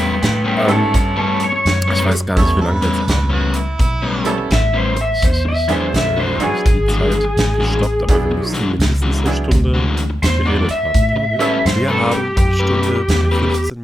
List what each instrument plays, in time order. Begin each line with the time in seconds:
Already playing: fingered electric bass E2, overdriven electric guitar A2 G3 B3 C#4
0.00 lead electric guitar B4 G5
0.23 fingered electric bass A2, lead electric guitar B4 G5, snare, closed hi-hat
0.45 overdriven electric guitar A2 G3 B3 C#4, lead electric guitar B4 G5
0.67 upright piano G3 B3 C#4 E4 A4, closed hi-hat
0.71 lead electric guitar C#5 A5
0.94 fingered electric bass G2, lead electric guitar C#5 A5, muted overdriven electric guitar stroke, kick, closed hi-hat
1.16 overdriven electric guitar A2 G3 B3 C#4, lead electric guitar C#5 A5
1.40 lead electric guitar C#5, closed hi-hat
1.52 muted overdriven electric guitar stroke
1.65 fingered electric bass F#2, snare, closed hi-hat
1.88 overdriven electric guitar A2 G3 B3 C#4
2.10 muted overdriven electric guitar stroke, closed hi-hat
2.36 fingered electric bass E2, upright piano G3 B3 C#4 E4 A4, harmonica C#5, kick, closed hi-hat
2.59 harmonica B4, muted overdriven electric guitar stroke
2.81 overdriven electric guitar A2 G3 B3 C#4, closed hi-hat
3.08 fingered electric bass C#2, snare, closed hi-hat
3.30 overdriven electric guitar A2 G3 B3 C#4, harmonica F#4
3.54 harmonica E4, closed hi-hat
3.79 fingered electric bass B1, harmonica E4, muted overdriven electric guitar stroke, kick, closed hi-hat
4.02 overdriven electric guitar A2 G3 B3 C#4
4.25 upright piano G3 B3 C#4 E4 A4, closed hi-hat
4.38 muted overdriven electric guitar stroke
4.51 fingered electric bass A1, lead electric guitar E5, kick, snare, closed hi-hat
4.74 overdriven electric guitar A2 G3 B3 C#4, lead electric guitar C5
4.96 muted overdriven electric guitar stroke, closed hi-hat
5.01 lead electric guitar E5
5.22 fingered electric bass E2, lead electric guitar C5, kick, closed hi-hat
5.45 lead electric guitar E5, muted overdriven electric guitar stroke
5.68 overdriven electric guitar E3 G#3 D4 F#4, upright piano F#3 B3 D4 E4 G#4, closed hi-hat
5.72 lead electric guitar C5
5.94 fingered electric bass B1, lead electric guitar E5, snare, closed hi-hat
6.17 overdriven electric guitar E3 G#3 D4 F#4, lead electric guitar C5
6.39 upright piano F#3 B3 D4 E4 F#4, lead electric guitar G#4, muted fingered electric bass stroke, closed hi-hat
6.66 fingered electric bass G#1, muted overdriven electric guitar stroke, kick, closed hi-hat
6.88 overdriven electric guitar E3 G#3 D4 F#4
7.11 closed hi-hat
7.24 muted overdriven electric guitar stroke
7.37 fingered electric bass A1, snare, closed hi-hat
7.60 overdriven electric guitar E3 G#3 D4 F#4
7.82 muted overdriven electric guitar stroke, closed hi-hat
8.08 fingered electric bass B1, upright piano F#3 B3 D4 E4 G#4, kick, closed hi-hat
8.31 muted overdriven electric guitar stroke
8.53 overdriven electric guitar E3 G#3 D4 F#4, closed hi-hat
8.79 fingered electric bass C#2, snare, closed hi-hat
9.02 overdriven electric guitar E3 G#3 D4 F#4
9.25 upright piano F#3 B3 D4 E4 G#4, closed hi-hat
9.51 fingered electric bass D2, muted overdriven electric guitar stroke, kick, closed hi-hat
9.74 overdriven electric guitar E3 G#3 D4 F#4
9.97 closed hi-hat
10.10 muted overdriven electric guitar stroke
10.23 fingered electric bass E2, lead electric guitar C5, snare, closed hi-hat
10.45 overdriven electric guitar E3 G#3 D4 F#4, lead electric guitar D5
10.68 lead electric guitar E5, muted overdriven electric guitar stroke, muted fingered electric bass stroke, closed hi-hat
10.94 fingered electric bass A2, kick, closed hi-hat
11.16 muted overdriven electric guitar stroke
11.39 upright piano G3 B3 C#4 E4 A4, overdriven electric guitar A3 C#4 G4 B4, closed hi-hat
11.65 fingered electric bass G2, lead electric guitar C5, snare, closed hi-hat
11.88 overdriven electric guitar A3 C#4 G4 B4, lead electric guitar A4
12.11 lead electric guitar G4, closed hi-hat
12.37 fingered electric bass F#2, lead electric guitar G4, muted overdriven electric guitar stroke, kick, closed hi-hat
12.60 overdriven electric guitar A3 C#4 G4 B4
12.83 closed hi-hat
12.96 muted overdriven electric guitar stroke
13.08 fingered electric bass E2, snare, closed hi-hat
13.32 overdriven electric guitar A3 C#4 G4 B4
13.54 muted overdriven electric guitar stroke, closed hi-hat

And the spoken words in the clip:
Ähm, ich weiß gar nicht, wie lange wir jetzt haben. Ich, ich, ich habe äh, nicht die Zeit gestoppt, aber wir müssten mindestens eine Stunde geredet haben, glaube ich. Wir haben eine Stunde Denk 15 ich.